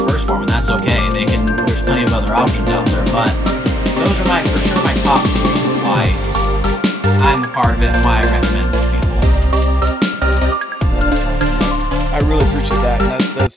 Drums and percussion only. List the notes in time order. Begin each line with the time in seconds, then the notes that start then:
0.08 kick, snare, closed hi-hat
0.28 closed hi-hat
0.48 kick, snare, closed hi-hat
0.68 closed hi-hat
0.79 closed hi-hat
0.88 kick, snare, closed hi-hat
1.08 closed hi-hat
1.11 closed hi-hat
1.14 closed hi-hat
1.28 kick, snare, closed hi-hat
1.47 closed hi-hat
1.58 closed hi-hat
1.67 kick, snare, closed hi-hat
1.87 closed hi-hat
2.07 kick, snare, closed hi-hat
2.27 closed hi-hat
2.37 closed hi-hat
2.47 kick, snare, closed hi-hat
2.67 closed hi-hat
2.70 closed hi-hat
2.73 closed hi-hat
2.86 kick, snare, closed hi-hat
3.06 snare, closed hi-hat
3.17 closed hi-hat
3.26 kick, snare, closed hi-hat
3.46 snare, closed hi-hat
3.66 kick, snare, closed hi-hat
3.86 snare, closed hi-hat
3.96 closed hi-hat
4.06 kick, snare, closed hi-hat
4.26 snare, closed hi-hat
4.29 closed hi-hat
4.32 closed hi-hat
4.45 kick, snare, closed hi-hat
4.56 snare
4.65 snare, closed hi-hat
4.76 snare, closed hi-hat
4.85 kick, snare, closed hi-hat
4.96 snare
5.05 snare, closed hi-hat
5.16 snare
5.25 kick, snare, closed hi-hat
5.36 snare
5.45 snare, closed hi-hat
5.55 snare, closed hi-hat
5.65 high tom
5.75 high tom
5.95 mid tom
6.04 kick, closed hi-hat, crash
6.24 closed hi-hat
6.35 closed hi-hat
6.40 closed hi-hat
6.44 closed hi-hat
6.64 closed hi-hat
6.69 closed hi-hat
6.84 snare, closed hi-hat
7.04 closed hi-hat
7.14 closed hi-hat
7.19 closed hi-hat
7.24 closed hi-hat
7.43 closed hi-hat, high woodblock
7.54 high woodblock
7.63 kick, closed hi-hat
7.83 closed hi-hat
7.94 closed hi-hat
7.98 closed hi-hat
8.03 closed hi-hat
8.23 closed hi-hat, high woodblock
8.28 closed hi-hat
8.43 snare, closed hi-hat
8.63 closed hi-hat
8.73 closed hi-hat
8.78 closed hi-hat
8.83 closed hi-hat
9.02 kick, closed hi-hat
9.22 kick, closed hi-hat
9.42 closed hi-hat
9.53 closed hi-hat
9.57 closed hi-hat
9.62 closed hi-hat
9.82 closed hi-hat
9.87 closed hi-hat
10.02 snare, closed hi-hat
10.22 closed hi-hat
10.32 closed hi-hat
10.37 closed hi-hat
10.41 closed hi-hat
10.61 closed hi-hat, high woodblock
10.72 high woodblock
10.81 kick, closed hi-hat
11.01 closed hi-hat
11.12 closed hi-hat
11.16 closed hi-hat
11.21 closed hi-hat
11.41 closed hi-hat, high woodblock
11.46 closed hi-hat
11.61 snare, closed hi-hat
11.81 closed hi-hat
11.91 closed hi-hat
11.96 closed hi-hat
12.00 closed hi-hat
12.20 kick, closed hi-hat
12.40 kick, closed hi-hat
12.60 closed hi-hat
12.71 closed hi-hat
12.75 closed hi-hat
12.80 closed hi-hat
13.00 closed hi-hat
13.05 closed hi-hat
13.20 snare, closed hi-hat
13.40 closed hi-hat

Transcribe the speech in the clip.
first Phorm and that's okay. They can, there's plenty of other options out there, but those are my, for sure, my top two reasons why I'm a part of it and why I recommend it to people. Exactly. No, that's awesome. I, I really appreciate that, and that that's